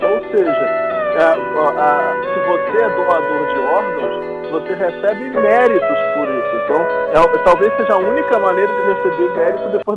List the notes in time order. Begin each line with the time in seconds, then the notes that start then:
Already playing: E4
0.01 E2 E3 B3 F#4 G4 D5
0.23 D4
0.45 B3 E5
0.67 D4
0.90 F#2 B3 D5
1.12 D4
1.34 E3 B3 F#4 G4 B4
1.56 D4
1.78 G2 B3 B4
2.00 D4
2.23 C2 B3 C#5
2.44 D4
2.67 B1 B2 B3 D4 A4 B4
2.76 C#5
2.89 D4
3.11 A3
3.33 D4
3.55 D2 A3
3.78 D4
3.99 E2 E3 B3 F#4 G#4 D5
4.22 D4
4.44 B3
4.66 D4
4.89 A#1 B3
5.11 D4
5.33 A1 A2 G#3 G#4 B4 C#5
5.56 C#4
5.79 G#3 E5
6.01 C#4
6.23 C#2 G#3 D5
6.45 C#4
6.67 A2 G#3 G#4 B4 D#5
6.77 E5
6.89 C#4
7.07 C#5
7.11 E2 G#3 B4
7.34 C#4
7.56 A#1 G#3 C#5
7.78 C#4
8.00 A1 A2 A3 G4 B4 C#5
8.22 C#4
8.44 G3
8.67 C#4
8.90 C#2 G3
9.12 C#4
9.34 A2 A3 G4 B4 D#5
9.44 E5
9.57 C#4
9.79 G3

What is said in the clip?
ou seja, a, a, se você é doador de órgãos, você recebe méritos por isso. Então, é, talvez seja a única maneira de receber mérito depois